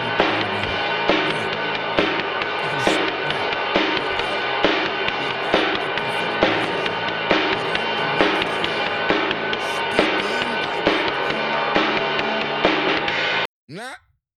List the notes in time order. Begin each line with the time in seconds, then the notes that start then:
Already playing: A1
0.19 A1, snare, crash
0.31 snare
0.41 A1, kick, crash
0.63 A1, kick, crash
0.86 A1, crash
1.08 A1, snare, crash
1.30 A1, kick, crash
1.53 A1, kick, crash
1.75 A1, kick, crash
1.97 A1, snare, crash
2.20 F#1, kick, crash
2.42 G1, kick, crash
2.64 G1, crash
2.86 G1, snare, crash
3.08 G1, kick, crash
3.30 G1, kick, crash
3.52 G1, kick, crash
3.75 G1, snare, crash
3.86 snare
3.97 F#1, kick, crash
4.19 F1, kick, crash
4.41 F1, crash
4.63 F1, snare, crash
4.85 F1, kick, crash
5.08 F1, kick, crash
5.30 F1, kick, crash
5.53 F1, snare, crash
5.65 snare
5.75 F1, kick, crash
5.97 A1, kick, crash
6.20 A1, crash
6.42 A1, snare, crash
6.64 A1, kick, crash
6.85 A1, kick, crash
7.08 A1, kick, crash
7.30 A1, snare, crash
7.43 snare
7.52 A1, kick, crash
7.75 A1, kick, crash
7.98 A1, crash
8.19 A1, snare, crash
8.42 A1, kick, crash
8.64 A1, kick, crash
8.86 A1, kick, crash
9.08 A1, snare, crash
9.31 A1, kick, crash
9.53 G1, kick, crash
9.75 G1, crash
9.97 G1, snare, crash
10.20 G1, kick, crash
10.42 G1, kick, crash
10.63 G1, kick, crash
10.86 G1, snare, crash
11.08 C#2, kick, crash
11.30 D2, kick, crash
11.53 D2, crash
11.75 D2, snare, crash
11.97 D2, kick, crash
12.19 D2, kick, crash
12.41 D2, kick, crash
12.64 D2, snare, crash
12.87 D2, snare
12.97 kick
13.08 A1, kick, crash
13.30 A1, crash